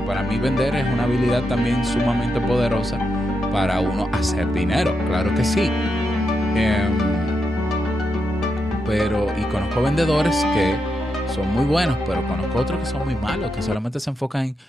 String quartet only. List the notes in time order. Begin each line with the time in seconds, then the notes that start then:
Already playing: G3 C4 D4 F5
0.32 A#4
1.04 G5
4.14 D3
4.36 A4
4.77 F#5
8.71 C3
8.96 C4
9.63 G4
9.77 C5
13.30 F3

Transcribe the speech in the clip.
Para mí vender es una habilidad también sumamente poderosa para uno hacer dinero, claro que sí. Um, pero, y conozco vendedores que son muy buenos, pero conozco otros que son muy malos, que solamente se enfocan en